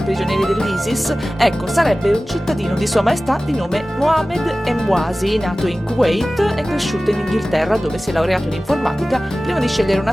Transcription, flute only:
0.00 0.17 F5 medium
0.16 0.30 A5 medium
0.29 0.45 C6 medium
0.43 0.60 E6 medium
0.61 0.80 F6 medium
3.72 4.01 A4 medium
4.03 4.09 F4 medium
4.17 4.23 G4 medium
4.35 5.24 A4 medium
6.21 6.40 B4 medium
6.38 6.66 A4 medium
6.67 6.82 F4 medium
6.84 7.73 F#4 medium
8.70 8.99 A4 medium
9.00 9.14 F4 medium
9.12 9.30 G4 medium
9.31 10.12 A4 medium

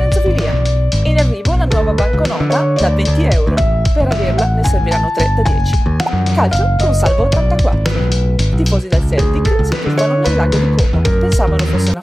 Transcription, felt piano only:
0.00 0.38 D5 loud
0.40 1.42 D5 medium
1.71 1.99 A4 medium
1.98 2.54 B4 medium
2.50 2.79 C#5 medium
2.76 3.54 D5 medium
3.57 4.09 E5 medium
4.11 4.40 E5 medium
4.38 4.67 F#5 medium
4.64 4.90 G#5 medium
4.91 5.17 A5 medium
5.18 5.47 A5 medium
5.45 6.01 G#5 medium
6.00 6.55 F#5 medium
6.51 6.80 F5 medium
6.80 7.07 D#5 medium
7.05 7.31 C#5 medium
7.32 7.88 D5 medium
7.85 8.89 B4 medium
9.18 9.44 G#4 medium
9.45 9.74 A4 medium
9.72 9.79 B4 medium
9.97 10.24 C#5 medium
10.24 11.08 B4 medium
11.05 11.94 A#4 medium

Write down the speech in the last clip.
Enzo Filia. In arrivo la nuova banconota da 20 euro. Per averla ne serviranno 3 da 10. Calcio con Salvo 84. Tifosi del Celtic si tuffano nel lago di Como. Pensavano fosse una